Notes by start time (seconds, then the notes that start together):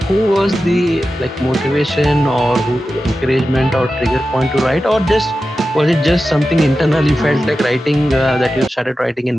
0.01 A1 A2 E3, kick, ride
0.36 A1 A2 E3, ride
0.52 A1 A2 F#3, snare, ride
0.86 A1 A2 E3, ride
1.02 E2 A2 E3, kick, ride
1.36 E2 A2 E3, ride
1.53 F#2 A2 E3 A4, snare, ride
1.72 B4
1.88 F#2 A2 E3 E5, snare, ride
2.04 A1 A2 E3 A5, kick, ride
2.38 A1 A2 E3 A5, ride
2.54 A1 A2 F#3, snare, ride
2.89 A1 A2 E3, ride
3.05 E2 A2 E3, kick, snare
3.39 E2 A2 E3, high tom
3.55 F#2 A2 E3 A4, kick, mid tom
3.72 B4, mid tom
3.89 C#2 A2 E3 E5
4.05 D2 D3 A3 A5, kick, ride
4.40 D2 D3 A3 F#5, ride
4.57 D2 D3 B3, snare, ride
4.91 D2 D3 A3, ride
5.07 A2 D3 A3 A5, kick, ride
5.42 A2 D3 A3 C6, ride
5.58 B2 D3 A3 A5, snare, ride
5.77 E5
5.92 B2 D3 A3 D5, ride
6.07 D2 D3 A3 E5, kick, ride
6.25 D#5
6.41 D2 D3 A3 D5, ride
6.58 D2 D3 B3 C5, snare, ride
6.76 A4
6.91 D2 D3 A3 F#4, ride
7.09 A2 D3 A3, kick, ride
7.43 A2 D3 A3, ride
7.59 B2 D3 A3, snare, ride
7.93 B1 D3 A3, ride
8.10 A1 A2 E3 E5, kick, ride
8.28 G5
8.45 A1 A2 E3 E5, ride
8.61 A1 A2 F#3 C5, snare, ride